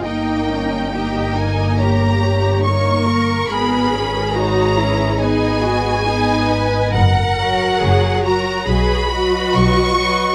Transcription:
<<
  \new Staff \with { instrumentName = "Violin section" } { \time 4/4 \key gis \minor \tempo 4 = 70 g''4. gis''8 ais''4 cis'''4 | b''4 ais''4 gis''2 | fis''4. ais''8 b''4 cis'''4 | }
  \new Staff \with { instrumentName = "Violin section" } { \time 4/4 \key gis \minor << { dis''4 dis''4 cis''2 | b'2 dis''4 dis''4 | r8 cis''4 cis''8 dis''8 dis''4 dis''8 | } \\ { ais'4 ais'4 ais'8 cis''8 cis''8 ais'8 | gis'4 cis''4 b'4 b'4 | r8 ais'4 ais'8 b'8 b'4 b'8 | } >> }
  \new Staff \with { instrumentName = "Cello section" } { \time 4/4 \key gis \minor dis'4 g'8 dis'8 g'8 g'8 dis'8 ais'8 | gis'4 fis'8 e'8 dis'8 fis'8 gis'8 b'8 | ais'4 gis'8 fis'8 gis'8 fis'4. | }
  \new Staff \with { instrumentName = "Viola section" } { \time 4/4 \key gis \minor << { dis'8 cis'8 dis'8 dis'8 g'4 ais'4~ | ais'4 gis'4 gis'4 dis'4 | r8 fis'4 fis'8 fis'8 fis'4 fis'8 | } \\ { ais4 ais2 ais4 | b8 cis'8 dis'8 cis'8 b4 b4 | r8 fis4 fis8 fis8 fis4 fis8 | } >> }
  \new Staff \with { instrumentName = "Double bass section" } { \clef bass \time 4/4 \key gis \minor g,,1 | gis,,1 | fis,,4 fis,,4 b,,4 b,,4 | }
>>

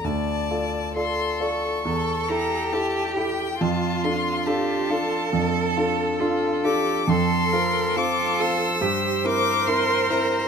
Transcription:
<<
  \new Staff \with { instrumentName = "Violin" } { \time 4/4 \key d \minor \tempo 4 = 69 a''4 c'''8 cis'''4 bes''8 a''8 g''8 | a''8 c'''8 a''2 r8 d'''8 | c'''4 d'''8 e'''4 d'''8 c'''8 bes''8 | }
  \new Staff \with { instrumentName = "Violin" } { \time 4/4 \key d \minor d''4 a'4 a'8 g'4. | f'2 a'2 | a'4 f'4 c''2 | }
  \new Staff \with { instrumentName = "Cello" } { \time 4/4 \key d \minor r2 a'4 g'4 | f'4 g'8 a'4. f'8 g'8 | a'8 bes'8 a'4 g'8 bes'4. | }
  \new Staff \with { instrumentName = "Grand piano" } { \time 4/4 \key d \minor d,8 <f' a' d''>8 <f' a' d''>8 <f' a' d''>8 e,8 <e' g' a'>8 <e' g' a'>8 <e' g' a'>8 | f,8 <d' f' a'>8 <d' f' a'>8 <d' f' a'>8 f,8 <d' f' a'>8 <d' f' a'>8 <d' f' a'>8 | f,8 <c' f' a'>8 <c' f' a'>8 <c' f' a'>8 g,8 <c' e' bes'>8 <c' e' bes'>8 <c' e' bes'>8 | }
>>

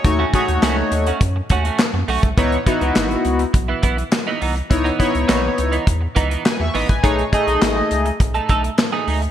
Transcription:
<<
  \new Staff \with { instrumentName = "Analog polysynth" } { \time 4/4 \key cis \minor \tempo 4 = 103 << { r1 | r1 | r2. <b' gis''>16 <e'' cis'''>16 <dis'' b''>16 <b' gis''>16~ | <b' gis''>16 r2. r8. | } \\ { <a dis' fis' cis''>8 <a dis' fis' cis''>4. r2 | <b dis' e' cis''>8 <b dis' e' fis'>4. r2 | <b dis' e' cis''>8 <b dis' e' cis''>4. r2 | <a dis' gis' cis''>8 <a dis' gis' dis''>4. r2 | } >> }
  \new Staff \with { instrumentName = "Clean electric guitar" } { \time 4/4 \key cis \minor r16 <a cis' fis'>16 <a cis' gis'>16 r16 <a cis' fis'>16 r8 <a cis' fis'>16 r8 <a cis' fis'>16 <a cis' fis'>16 r8 <a cis' fis'>16 r16 | <e b dis'>16 r16 <e b dis'>16 <e b dis'>16 r4 r16 <e b e'>16 <e b e'>16 r8 <e b dis'>16 <e b dis'>16 r16 | r16 <e b dis'>16 <e b e'>16 r16 <e b dis'>16 r8 <e b dis'>16 r8 <e b dis'>16 <e b dis'>16 r8 <e b dis'>16 r16 | <a dis' gis'>16 r16 <a dis' gis'>16 <a dis' gis'>16 r4 r16 <a dis' a'>16 <a dis' a'>16 r8 <a dis' gis'>16 <a dis' gis'>16 r16 | }
  \new Staff \with { instrumentName = "Analog synth bass" } { \clef bass \time 4/4 \key cis \minor dis,8 r16 dis,16 cis,8 dis,8 fis,8 dis,8 r16 fis,16 b,,16 bis,,16 | cis,8 r16 cis,16 gis,,8 cis,8 b,,8 b,,8 r8 bis,,8 | cis,8 r16 cis,16 b,,8 cis,8 e,8 cis,8 r16 e,16 a,,16 ais,,16 | b,,8 r16 b,,16 a,,8 cis,8 b,,8 b,,8 r8 d,8 | }
  \new DrumStaff \with { instrumentName = "Drums" } \drummode { \time 4/4 <hh bd>8 <hh bd>16 hh16 <hc hh sn>8 hh16 hh16 <hh bd>8 <hh bd>16 hh16 <hc hh sn>8 hho16 <hh bd>16 | <hh bd>16 hh16 <hh bd>16 hh16 <hc hh sn>16 hh16 hh16 hh16 <hh bd>8 <hh bd>16 hh16 <hc hh sn>8 hho16 hh16 | <hh bd>16 hh16 <hh bd>16 hh16 <hc hh sn>8 hh16 hh16 <hh bd>8 <hh bd>16 hh16 <hc hh sn>8 hho16 <hh bd>16 | <hh bd>16 hh16 <hh bd>16 hh16 <hc hh sn>8 hh16 hh16 <hh bd>16 hh16 <hh bd>16 hh16 <hc hh sn>8 hho16 hh16 | }
>>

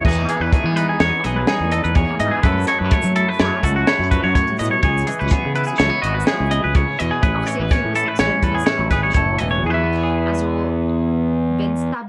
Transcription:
<<
  \new Staff \with { instrumentName = "Clean electric guitar" } { \time 5/4 \key e \major \tempo 4 = 125 dis''8 gis'16 b'16 gis'8 b'16 gis'16 cis''8 dis''16 b'16 gis'8 dis''16 b'16 cis''8 dis''16 gis'16 | b'8 cis''16 b'16 cis''8 a'16 b'16 cis''8 a'16 fis'16 cis''8 b'16 cis''16 cis''8 dis''16 cis''16 | cis''8 gis'16 b'16 gis'8 b'16 gis'16 cis''8 dis''16 b'16 gis'8 dis''16 b'16 cis''8 dis''16 gis'16 | b'8 cis''16 b'16 cis''8 a'16 b'16 cis''8 a'16 gis'16 cis''8 b'16 cis''16 cis''8 dis''16 cis''16 |
<gis' b' e''>1~ <gis' b' e''>4 | }
  \new Staff \with { instrumentName = "Clean electric guitar" } { \time 5/4 \key e \major << { <e b dis' gis'>4 a16 b16 dis'8 b8 gis'8 dis'8 a'8 gis'4 | <fis a e' a'>4 a8 e'8 a8 fis'8 e'8 fis'4. | gis'4 b8 e'8 a16 b16 fis'8 e'8 gis'4. | gis'4 cis'8 e'8 cis'8 b'8 e'8 gis'8 a'4 |
<e b gis'>1~ <e b gis'>4 | } \\ { e,8 e2.~ e8 e,8 e8 | fis,8 fis2.~ fis8 a,8 b,8 | cis8 e2.~ e8 cis8 b,8 | a,8 e2.~ e8 a,8 e8 |
e,1~ e,4 | } >> }
  \new Staff \with { instrumentName = "Fingered electric bass" } { \clef bass \time 5/4 \key e \major e,8 r16 e,16 r16 e8 r16 e,16 r16 b,,8 r16 e,8 e,8 r16 gis,16 r16 | fis,8 r16 fis,16 r16 fis8 r16 fis,16 r16 cis,8 r16 fis,8 fis,8 r16 a,16 r16 | cis,8 r16 cis,16 r16 cis8 r16 cis,16 r16 gis,,8 r16 cis,8 cis,8 r16 e,16 r16 | a,,8 r16 a,,16 r16 a,8 r16 a,,16 r16 e,8 r16 a,,16 gis,,8 fis,,8 e,,8 |
e,1~ e,4 | }
  \new DrumStaff \with { instrumentName = "Drums" } \drummode { \time 5/4 <cymc bd>8 hh8 <hh bd>8 hh8 <hh sn>8 <hh sn>8 <hh sn>8 hh8 <hh bd>8 hh8 | <hh bd>8 <hh sn>8 <hh bd>8 hh8 <hh sn>8 <hh bd>8 <hh sn>8 <hh bd>8 <hh bd>8 hh8 | <hh bd>8 hh8 <hh bd>8 hh8 <hh sn>8 hh8 <hh sn>8 hh8 <hh bd>8 hh8 | <hh bd>8 hh8 <hh bd sn>8 hh8 <hh sn>8 <hh bd>8 <hh sn>8 <hh bd sn>8 <hh bd>8 hh8 |
r4 r4 r4 r4 r4 | }
>>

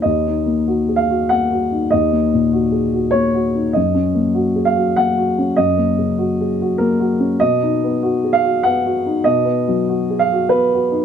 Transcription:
\new Staff \with { instrumentName = "Grand piano" } { \time 3/4 \key ees \minor \tempo 4 = 98 << { ees''4. f''8 ges''4 | ees''2 des''4 | ees''4. f''8 ges''4 | ees''2 bes'8 r8 |
dis''4. f''8 fis''4 | dis''4. f''8 b'4 | } \\ { \tuplet 3/2 { ees,8 ees'8 bes8 ges'8 aes'8 ges'8 bes8 ges'8 ees'8 } | \tuplet 3/2 { ees,8 bes8 bes,8 ges'8 aes'8 ges'8 bes8 ges'8 ees'8 } | \tuplet 3/2 { ges,8 des'8 bes8 ges'8 aes'8 ges'8 bes8 ges'8 des'8 } | \tuplet 3/2 { ges,8 bes8 des8 ges'8 aes'8 ges'8 bes8 ges'8 des'8 } |
\tuplet 3/2 { b,8 dis'8 b8 fis'8 aes'8 fis'8 b8 fis'8 dis'8 } | \tuplet 3/2 { b,8 b8 fis8 fis'8 aes'8 fis'8 b8 fis'8 dis'8 } | } >> }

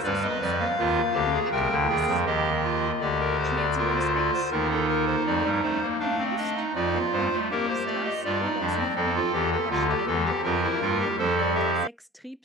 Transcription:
<<
  \new Staff \with { instrumentName = "Pipe organ" } { \time 4/4 \key c \minor \tempo 4 = 81 << { d''16 ees''16 d''16 f''4~ f''16 g''4 ees''4 | \key bes \major d''16 bes'16 c''16 d''16 bes'16 c''16 d''16 c''16 bes'16 a'16 bes'16 c''16 d''8 c''8 | f''8 ees''8 d''8 c''8 bes'16 c''16 d''16 ees''16 d''4 | a'2 bes'4 c''16 d''16 e''16 f''16 | } \\ { b'4 f'8 g'16 aes'16 bes'8 aes'8 g'8 f'8 | g'4 f'4 ees'2 | d'16 c'16 d'16 ees'16 f'4 g'4 f'16 ees'16 d'16 c'16 | c'16 f'16 g'16 a'16 f'16 g'16 a'16 g'16 f'16 e'16 f'16 g'16 a'8 g'8 | } >> }
  \new Staff \with { instrumentName = "Pipe organ" } { \clef bass \time 4/4 \key c \minor <g, g>8 <f, f>8 <ees, ees>8 <d, d>8 <c, c>16 <d, d>16 <ees, ees>16 <f, f>16 <ees, ees>4 | \key bes \major <d, d>2 <ees, ees>4 <f, f>16 <g, g>16 a16 bes16 | a4 <f, f>8 <g, g>16 a16 bes8 a8 <g, g>8 <f, f>8 | <f, f>8 <e, e>8 <d, d>8 <e, e>8 <f, f>8 <g, g>8 <f, f>4 | }
>>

